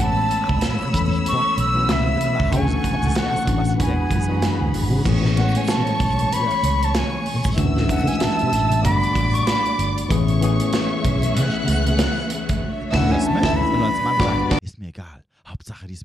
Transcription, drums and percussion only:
0.31 closed hi-hat
0.49 kick
0.61 snare, closed hi-hat
0.94 kick, closed hi-hat
1.26 closed hi-hat
1.58 closed hi-hat
1.89 snare, closed hi-hat
2.21 closed hi-hat
2.40 kick
2.53 kick, closed hi-hat
2.84 kick, closed hi-hat
3.15 snare, closed hi-hat
3.47 kick, closed hi-hat
3.80 kick, closed hi-hat
4.11 kick, closed hi-hat
4.42 snare, closed hi-hat
4.74 open hi-hat
5.05 kick, crash
5.25 snare
5.37 closed hi-hat
5.55 closed hi-hat
5.68 snare, closed hi-hat
5.87 closed hi-hat
6.00 kick, closed hi-hat
6.19 closed hi-hat
6.33 closed hi-hat
6.51 closed hi-hat
6.64 closed hi-hat
6.83 closed hi-hat
6.95 snare, closed hi-hat
7.26 open hi-hat
7.44 kick, closed hi-hat
7.58 kick, closed hi-hat
7.77 snare
7.89 kick, closed hi-hat
8.07 closed hi-hat
8.20 snare, closed hi-hat
8.39 closed hi-hat
8.53 closed hi-hat
8.72 closed hi-hat
8.85 kick, closed hi-hat
9.04 closed hi-hat
9.15 kick, closed hi-hat
9.35 closed hi-hat
9.47 snare, closed hi-hat
9.65 closed hi-hat
9.79 closed hi-hat
9.98 closed hi-hat
10.11 kick, closed hi-hat
10.28 closed hi-hat
10.42 closed hi-hat
10.60 closed hi-hat
10.73 snare, closed hi-hat
11.05 kick, closed hi-hat
11.23 closed hi-hat
11.37 closed hi-hat
11.68 closed hi-hat
11.87 closed hi-hat
11.99 snare, closed hi-hat
12.30 closed hi-hat
12.49 kick, closed hi-hat
12.94 kick, snare, crash
13.43 kick, snare
14.20 kick, snare
14.51 kick, snare, crash

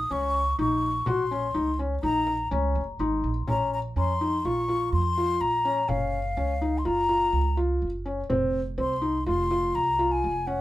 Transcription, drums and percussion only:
0.83 frame drum
1.06 frame drum
1.79 frame drum
2.03 frame drum
2.27 frame drum
2.75 frame drum
3.47 frame drum
4.68 frame drum
5.89 frame drum
7.09 frame drum
8.30 frame drum
9.51 frame drum

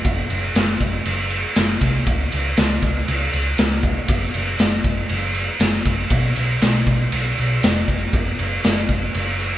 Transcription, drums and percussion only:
0.05 kick, crash
0.30 crash
0.55 snare, crash
0.80 kick, crash
1.05 crash
1.30 crash
1.56 snare, crash
1.81 kick, crash
2.07 kick, crash
2.32 crash
2.57 snare, crash
2.82 kick, crash
3.08 crash
3.33 crash
3.58 snare, crash
3.83 kick, crash
4.08 kick, crash
4.34 crash
4.59 snare, crash
4.84 kick, crash
5.09 crash
5.35 crash
5.60 snare, crash
5.85 kick, crash
6.10 kick, crash
6.36 crash
6.62 snare, crash
6.87 kick, crash
7.12 crash
7.38 crash
7.63 snare, crash
7.88 kick, crash
8.13 kick, crash
8.39 crash
8.64 snare, crash
8.77 snare
8.89 kick, crash
9.14 crash
9.40 crash

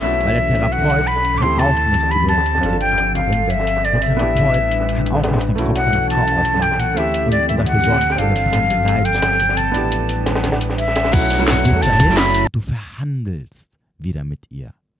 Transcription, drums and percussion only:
0.03 closed hi-hat
0.20 snare, closed hi-hat
0.38 closed hi-hat
0.55 closed hi-hat
0.72 closed hi-hat
0.82 snare
0.90 closed hi-hat
0.99 snare
1.07 closed hi-hat
1.16 snare
1.24 closed hi-hat
1.42 closed hi-hat
1.59 closed hi-hat
1.77 closed hi-hat
1.94 closed hi-hat
2.03 snare
2.11 closed hi-hat
2.29 closed hi-hat
2.38 snare
2.46 closed hi-hat, open hi-hat
2.55 snare
2.63 closed hi-hat
2.80 closed hi-hat
2.98 snare, closed hi-hat
3.15 closed hi-hat
3.33 closed hi-hat
3.50 closed hi-hat
3.59 snare
3.67 closed hi-hat
3.77 snare
3.85 closed hi-hat
3.94 snare
4.02 closed hi-hat
4.19 closed hi-hat
4.36 closed hi-hat
4.54 closed hi-hat
4.71 closed hi-hat
4.81 snare
4.89 closed hi-hat
5.06 closed hi-hat
5.15 snare
5.24 snare, closed hi-hat
5.28 snare, closed hi-hat
5.33 snare, closed hi-hat
5.37 snare, closed hi-hat
5.41 closed hi-hat
5.58 closed hi-hat
5.76 snare, closed hi-hat
5.93 closed hi-hat
6.10 closed hi-hat
6.28 closed hi-hat
6.37 snare
6.44 closed hi-hat
6.54 snare
6.62 closed hi-hat
6.72 snare
6.80 closed hi-hat
6.97 closed hi-hat
7.14 closed hi-hat
7.32 closed hi-hat
7.49 closed hi-hat
7.58 snare
7.66 closed hi-hat
7.84 closed hi-hat
7.92 snare
8.01 closed hi-hat, open hi-hat
8.10 snare
8.18 closed hi-hat
8.36 closed hi-hat
8.52 snare, closed hi-hat
8.70 closed hi-hat
8.87 closed hi-hat
9.05 closed hi-hat
9.14 snare
9.22 snare, closed hi-hat
9.32 snare
9.40 closed hi-hat
9.49 snare
9.57 closed hi-hat
9.74 closed hi-hat
9.92 closed hi-hat
10.09 closed hi-hat
10.26 snare, closed hi-hat
10.35 snare, closed hi-hat
10.44 snare, closed hi-hat
10.52 snare, closed hi-hat
10.61 closed hi-hat
10.70 snare
10.78 closed hi-hat, open hi-hat
10.88 snare
10.96 snare, closed hi-hat
11.04 snare, closed hi-hat
11.13 kick, closed hi-hat, crash
11.30 snare, closed hi-hat, shaker
11.40 cross-stick
11.48 snare, closed hi-hat
11.57 shaker
11.64 kick, closed hi-hat, shaker
11.82 closed hi-hat
11.92 snare
12.00 kick, closed hi-hat, shaker
12.09 snare
12.16 snare, closed hi-hat
12.26 snare
12.34 closed hi-hat, shaker

